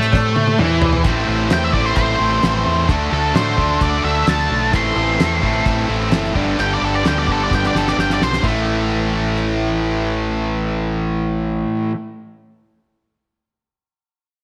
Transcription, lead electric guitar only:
1.53 1.63 G5 medium
1.64 1.73 E5 medium
1.73 1.85 D5 medium
1.86 1.96 C5 medium
1.97 2.86 C5 medium
3.13 3.35 A4 medium
3.36 3.80 C5 medium
3.82 4.04 D5 medium
4.05 4.27 E5 medium
4.29 4.73 A5 medium
4.76 5.64 C6 medium
6.60 6.70 G5 medium
6.74 6.83 D5 medium
6.85 6.94 A4 medium
6.95 7.05 D5 medium
7.08 7.17 G5 medium
7.19 7.29 D5 medium
7.32 7.41 A4 medium
7.44 7.53 D5 medium
7.55 7.64 G5 medium
7.67 7.76 D5 medium
7.78 7.87 A4 medium
7.89 7.98 D5 medium
8.00 8.10 G5 medium
8.14 8.22 D5 medium
8.23 8.44 C5 medium

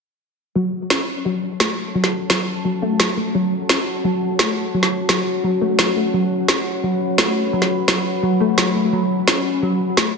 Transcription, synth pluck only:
0.55 0.64 F#3 loud
0.90 0.98 C#4 medium
1.25 1.33 F#3 loud
1.60 1.68 A3 medium
1.95 2.03 F#3 loud
2.30 2.42 F#3 medium
2.65 2.73 F#3 loud
2.82 2.94 A3 loud
3.00 3.08 F#3 loud
3.17 3.29 A3 medium
3.35 3.43 F#3 loud
3.69 3.78 C#4 medium
4.04 4.12 F#3 loud
4.39 4.47 A3 medium
4.74 4.82 F#3 loud
5.09 5.21 F#3 medium
5.44 5.52 F#3 loud
5.61 5.73 A3 loud
5.79 5.87 F#3 loud
5.96 6.08 A3 medium
6.14 6.22 F#3 loud
6.49 6.57 C#4 medium
6.83 6.92 F#3 loud
7.18 7.26 A3 medium
7.53 7.61 F#3 loud
7.88 8.00 F#3 medium
8.23 8.31 F#3 loud
8.40 8.53 A3 loud
8.58 8.66 F#3 loud
8.75 8.87 A3 medium
8.93 9.01 F#3 loud
9.27 9.36 C#4 medium
9.62 9.71 F#3 loud
9.97 10.05 A3 medium

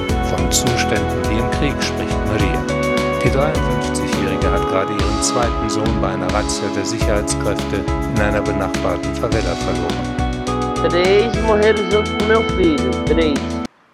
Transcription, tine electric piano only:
0.00 0.12 C#4 loud
0.00 0.09 F#4 medium
0.00 0.12 G#4 loud
0.00 0.11 A4 medium
0.00 0.09 B4 medium
0.08 0.30 G#3 loud
0.08 0.31 B3 medium
0.08 0.31 E4 medium
0.08 0.31 F#4 medium
0.08 0.31 B4 loud
0.37 0.59 G#3 medium
0.37 0.60 B3 medium
0.37 0.60 E4 medium
0.37 0.60 F#4 medium
0.37 0.60 B4 medium
0.66 0.88 G#3 medium
0.66 0.88 B3 medium
0.66 0.88 E4 medium
0.66 0.89 F#4 medium
0.66 0.89 B4 medium
0.95 1.17 G#3 medium
0.95 1.18 B3 medium
0.95 1.18 E4 medium
0.95 1.18 F#4 medium
0.95 1.18 B4 medium
1.24 1.46 G#3 loud
1.24 1.46 B3 loud
1.24 1.47 E4 loud
1.24 1.47 F#4 loud
1.24 1.47 B4 loud
1.53 1.75 G#3 medium
1.53 1.75 B3 medium
1.53 1.75 E4 medium
1.53 1.75 F#4 medium
1.53 1.76 C#5 loud
1.82 2.04 G#3 medium
1.82 2.04 B3 medium
1.82 2.04 E4 medium
1.82 2.04 F#4 medium
1.82 2.04 G#4 loud
2.10 2.32 G#3 medium
2.10 2.33 B3 medium
2.10 2.33 E4 medium
2.10 2.33 F#4 medium
2.10 2.33 D5 loud
2.39 2.61 A3 loud
2.39 2.61 B3 loud
2.39 2.62 D4 loud
2.39 2.62 F#4 loud
2.39 2.62 B4 loud
2.68 2.90 A3 medium
2.68 2.90 B3 medium
2.68 2.90 D4 medium
2.68 2.91 F#4 medium
2.68 2.91 C#5 medium
2.97 3.19 A3 medium
2.97 3.19 B3 medium
2.97 3.19 D4 medium
2.97 3.19 F#4 medium
2.97 3.19 B4 medium
3.25 3.48 A3 medium
3.25 3.48 B3 medium
3.25 3.48 D4 medium
3.25 3.48 F#4 medium
3.25 3.48 C#5 medium
3.54 3.77 A3 loud
3.54 3.77 B3 medium
3.54 3.77 D4 medium
3.54 3.77 F#4 medium
3.54 3.77 D5 loud
3.83 4.06 A3 medium
3.83 4.06 B3 medium
3.83 4.06 D4 medium
3.83 4.06 F#4 medium
3.83 4.06 B4 medium
4.12 4.34 A3 medium
4.12 4.34 B3 medium
4.12 4.35 D4 medium
4.12 4.35 F#4 medium
4.12 4.35 B4 medium
4.41 4.70 C#4 medium
4.41 4.71 E4 medium
4.41 4.71 G#4 medium
4.99 5.19 C#4 loud
4.99 5.19 E4 loud
4.99 5.19 G#4 loud
5.42 5.62 C#4 medium
5.42 5.62 E4 loud
5.85 6.05 C#4 loud
5.85 6.05 E4 loud
6.28 6.48 C#4 loud
6.28 6.49 E4 loud
6.28 6.49 G#4 loud
7.00 7.23 C#4 loud
7.00 7.23 E4 medium
7.00 7.23 G#4 loud
7.00 7.23 E5 loud
7.29 7.51 C#4 medium
7.29 7.52 E4 medium
7.29 7.52 G#4 medium
7.29 7.52 E5 loud
7.59 7.81 C#4 medium
7.59 7.81 E4 medium
7.59 7.81 G#4 medium
7.59 7.81 E5 medium
7.87 8.09 C#4 loud
7.87 8.09 E4 loud
7.87 8.10 G#4 loud
7.87 8.10 E5 loud
8.16 8.38 C#4 loud
8.16 8.38 E4 loud
8.16 8.39 G#4 loud
8.16 8.39 E5 loud
8.45 8.67 C#4 medium
8.45 8.67 E4 medium
8.45 8.67 G#4 medium
8.45 8.68 E5 medium
8.74 8.96 C#4 medium
8.74 8.96 E4 medium
8.74 8.96 G#4 medium
8.74 8.96 E5 medium
9.03 9.25 C#4 medium
9.03 9.25 E4 medium
9.03 9.25 G#4 medium
9.03 9.25 E5 medium
9.31 9.53 B3 medium
9.31 9.54 D4 medium
9.31 9.54 F#4 medium
9.31 9.54 D5 medium
9.60 9.82 B3 medium
9.60 9.83 D4 medium
9.60 9.83 F#4 medium
9.60 9.83 D5 medium
9.89 10.11 B3 medium
9.89 10.11 D4 medium
9.89 10.12 F#4 medium
9.89 10.12 C#5 medium
10.18 10.40 B3 medium
10.18 10.40 D4 medium
10.18 10.40 F#4 medium
10.18 10.41 D5 medium
10.46 10.69 B3 medium
10.46 10.69 D4 medium
10.46 10.69 F#4 medium
10.46 10.69 B4 loud
10.75 10.98 B3 medium
10.75 10.98 D4 medium
10.75 10.98 F#4 medium
10.75 10.98 D5 medium
11.05 11.27 B3 medium
11.05 11.27 D4 medium
11.05 11.27 F#4 medium
11.05 11.27 D5 medium
11.33 11.80 A3 medium
11.33 11.80 B3 medium
11.33 11.80 E4 medium
11.33 11.80 B4 medium
11.91 12.13 A3 medium
11.91 12.13 B3 medium
11.91 12.13 E4 medium
11.91 12.14 B4 medium
12.20 12.42 A3 medium
12.20 12.42 B3 medium
12.20 12.42 E4 medium
12.20 12.43 B4 medium
12.49 12.71 A3 medium
12.49 12.71 B3 medium
12.49 12.71 E4 medium
12.49 12.72 B4 medium
12.78 13.00 A3 loud
12.78 13.00 B3 loud
12.78 13.00 E4 loud
12.78 13.00 D5 loud
13.07 13.29 A3 medium
13.07 13.29 B3 medium
13.07 13.29 E4 medium
13.07 13.29 C#5 medium
13.35 13.58 A3 medium
13.35 13.58 B3 medium
13.35 13.58 E4 medium
13.35 13.58 A4 medium

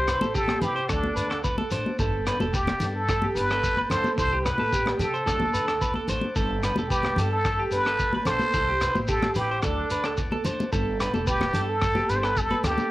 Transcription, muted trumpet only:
0.00 0.32 C5 loud
0.36 0.66 A4 medium
0.64 0.91 G4 medium
0.91 1.42 D4 medium
2.53 2.92 G4 medium
2.95 3.37 A4 medium
3.35 3.91 B4 loud
3.90 4.17 C5 loud
4.18 4.45 C5 loud
4.44 4.99 B4 medium
5.00 6.05 A4 medium
6.89 7.28 G4 medium
7.31 7.69 A4 medium
7.72 8.23 B4 loud
8.26 9.10 C5 loud
9.09 9.36 A4 loud
9.37 9.66 G4 medium
9.64 10.19 D4 medium
11.28 11.71 G4 medium
11.69 12.11 A4 loud
12.10 12.17 B4 loud
12.16 12.26 C5 medium
12.24 12.39 B4 loud
12.38 12.64 A4 medium
12.66 12.90 G4 medium

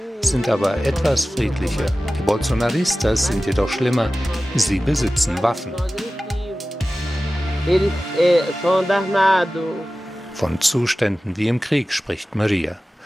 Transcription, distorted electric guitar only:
4.14 4.53 G3 medium
4.14 4.53 D#4 medium
4.14 4.53 C5 medium
4.55 4.69 G3 medium
4.55 4.68 D#4 medium
4.55 4.69 C5 loud
6.81 10.83 A3 medium
6.81 10.83 F4 medium
6.81 10.83 D5 medium

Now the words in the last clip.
sind aber etwas friedlicher. Die Bolsonaristas sind jedoch schlimmer. Sie besitzen Waffen. Armados. Von Zuständen wie im Krieg spricht Maria.